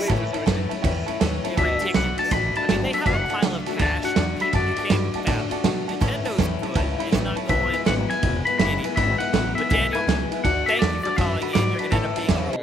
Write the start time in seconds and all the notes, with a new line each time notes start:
0.00 C#4
0.08 A2 E3 A3 C#4 E4 C#5 E5 A5, kick, ride
0.33 A3 C#4 E4 C#5 E5 A5, muted upright bass stroke, ride
0.46 F#2 A2 E3 A3 C#4 E4 C#5 E5 A5, kick, snare, ride
0.69 A3 C#4 E4 C#5 E5 A5, muted upright bass stroke, ride
0.82 E2 E3 A3 C#4 E4 C#5 E5 G5, kick, ride
1.06 A3 C#4 E4 C#5 E5 A5, muted upright bass stroke, ride
1.20 D#2 A2 E3 A3 C#4 E4 C#5 E5 A5, snare, ride
1.44 A3 C#4 E4 C#5 E5 A5, muted upright bass stroke, ride
1.57 D2 D3 A3 D4 F#4 D5 E5 F#5 A5, kick, ride
1.81 A3 D4 F#4 D5 F#5 A5, muted upright bass stroke, ride
1.94 B1 D3 A3 D4 F#4 D5 F#5 B5, snare, ride
2.17 A3 D4 F#4 D5 F#5 A5, muted upright bass stroke, ride
2.31 A1 D3 A3 D4 F#4 D5 F#5 A5 B5, kick, ride
2.55 A3 D4 F#4 D5 F#5 A5 B5, muted upright bass stroke, ride
2.69 G1 D3 A3 D4 F#4 D5 F#5 A5, snare, ride
2.92 A3 D4 F#4 D5 E5 F#5 A5, muted upright bass stroke, ride
3.05 F#1 D3 A3 D4 F#4 D5 F#5 A5, kick, ride
3.30 A3 D4 F#4 D5 F#5 A5, muted upright bass stroke, ride
3.42 C#2 D3 A3 D4 F#4 D5 F#5 A5, snare, ride
3.63 E5, snare, ride
3.67 A3 D4 F#4 D5 F#5 A5, muted upright bass stroke
3.79 D2 D3 A3 D4 F#4 D5 F#5 A5, kick, ride
4.03 A3 D4 F#4 D5 F#5 A5, muted upright bass stroke, ride
4.16 E2 D3 A3 D4 F#4 D5 F#5 A5, snare, ride
4.40 A3 D4 F#4 D5 E5 F#5 B5, muted upright bass stroke, ride
4.53 F#2 D3 A3 D4 F#4 D5 F#5 A5, kick, ride
4.77 A3 D4 F#4 D5 F#5 A5, muted upright bass stroke, ride
4.90 G2 D3 A3 D4 F#4 D5 F#5 B5, snare, ride
5.14 A3 D4 F#4 D5 F#5 A5, muted upright bass stroke, ride
5.27 A2 D3 A3 D4 F#4 D5 F#5 A5, kick, ride
5.50 A3 D4 F#4 D5 F#5 A5, muted upright bass stroke, ride
5.64 B2 D3 A3 D4 F#4 D5 F#5 A5, snare, ride
5.87 A3 D4 F#4 D5 F#5 A5, muted upright bass stroke, ride
6.00 A2 E3 A3 C#4 E4 C#5 E5 A5, kick, ride
6.23 A3 C#4 E4 C#5 E5 A5, muted upright bass stroke, ride
6.38 E2 A2 E3 A3 C#4 E4 C#5 E5 A5, kick, snare, ride
6.61 A3 C#4 E4 C#5 E5 A5, muted upright bass stroke, ride
6.74 C#2 E3 A3 C#4 E4 C#5 E5 A5, kick, ride
6.98 A3 C#4 E4 C#5 E5 B5, muted upright bass stroke, ride
7.11 A1 A2 E3 A3 C#4 E4 C#5 E5 G5, snare, ride
7.35 A3 C#4 E4 C#5 E5 A5, muted upright bass stroke, ride
7.48 B1 E2 B2 E3 G#3 B3 E4 B4 E5 G#5, kick, ride
7.72 E3 G#3 B3 E4 B4 E5 G#5, muted upright bass stroke, ride
7.85 G#1 E2 B2 E3 G#3 B3 E4 B4 E5 F#5 G#5, snare, ride
8.10 E3 G#3 B3 E4 B4 E5 G#5, muted upright bass stroke, snare, ride
8.23 E1 E3 G#3 B3 E4 B4 E5 G#5, kick, ride
8.45 E3 G#3 B3 E4 B4 E5 F#5 B5, muted upright bass stroke, ride
8.58 F#1 E2 B2 E3 G#3 B3 E4 B4 E5 G#5 B5, snare, ride
8.83 E3 G#3 B3 E4 B4 E5 G#5, muted upright bass stroke, ride
8.96 G#1 E2 B2 E3 G#3 B3 E4 B4 E5 B5, kick, ride
9.18 E3 G#3 B3 E4 B4 E5 F#5 G#5, muted upright bass stroke, ride
9.33 A1 E2 B2 E3 G#3 B3 E4 B4 E5 G#5, snare, ride
9.55 B3 E4 B4 E5 G#5, muted upright bass stroke, ride
9.60 E3 G#3
9.69 B1 E3 G#3 B3 E4 B4 E5 G#5, kick, ride
9.93 G#3 B3 E4 B4 E5 G#5 B5, muted upright bass stroke, ride
9.97 E3
10.07 C#2 E2 B2 E3 G#3 B3 E4 B4 E5 G#5, snare, ride
10.30 E3 G#3 B3 E4 B4 E5 G#5, muted upright bass stroke, ride
10.44 D2 D3 A3 D4 F#4 D5 F#5 A5, kick, ride
10.66 A3 D4 F#4 D5 E5 F#5 A5, muted upright bass stroke, ride
10.79 E2 D3 A3 D4 F#4 D5 F#5 A5, snare, ride
11.03 A3 D4 F#4 D5 F#5 A5, muted upright bass stroke, ride
11.16 F#2 D3 A3 D4 F#4 D5 E5 F#5 A5, kick, ride
11.41 A3 D4 F#4 D5 F#5 B5, muted upright bass stroke, ride
11.53 G#2 D3 A3 D4 F#4 D5 F#5 B5, snare, ride
11.78 A3 D4 F#4 B4 D5 F#5 A5, muted upright bass stroke, ride
11.92 A2 E3 A3 C#4 E4 A4 C#5 E5 A5, kick, ride
12.16 A3 C#4 E4 C#5 E5 A5, muted upright bass stroke, ride
12.29 E2 A2 E3 A3 C#4 E4 C#5 E5 A5, kick, snare, ride
12.53 E4, ride